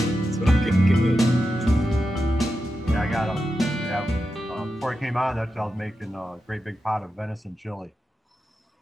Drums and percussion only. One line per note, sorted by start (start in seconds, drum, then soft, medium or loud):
0.23 closed hi-hat medium
0.47 kick loud
0.47 closed hi-hat medium
0.71 snare soft
0.71 closed hi-hat medium
0.95 closed hi-hat medium
1.19 snare loud
1.19 closed hi-hat medium
1.43 closed hi-hat soft
1.67 kick medium
1.67 closed hi-hat medium
1.91 kick medium
1.91 closed hi-hat medium
2.16 snare soft
2.16 closed hi-hat medium
2.40 snare loud
2.40 closed hi-hat medium
2.64 closed hi-hat medium
2.88 kick loud
2.88 closed hi-hat medium
3.12 snare soft
3.12 closed hi-hat medium
3.36 closed hi-hat medium
3.60 snare medium
3.60 closed hi-hat medium
3.84 closed hi-hat soft
4.08 kick medium
4.08 closed hi-hat medium
4.32 closed hi-hat medium
4.57 closed hi-hat medium
4.81 snare medium
4.81 closed hi-hat medium
5.06 closed hi-hat soft
5.29 kick medium
5.29 closed hi-hat medium
5.53 closed hi-hat medium
5.78 closed hi-hat medium
6.01 snare loud
6.01 closed hi-hat medium
6.26 closed hi-hat medium
6.50 kick loud
6.74 kick medium
6.87 mid tom medium
6.98 snare medium
7.23 mid tom medium
7.35 floor tom medium
7.47 kick medium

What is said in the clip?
It's fucking good. Yeah, I got a yeah. Uh, before I came on, that's I was making a great big pot of venison chili.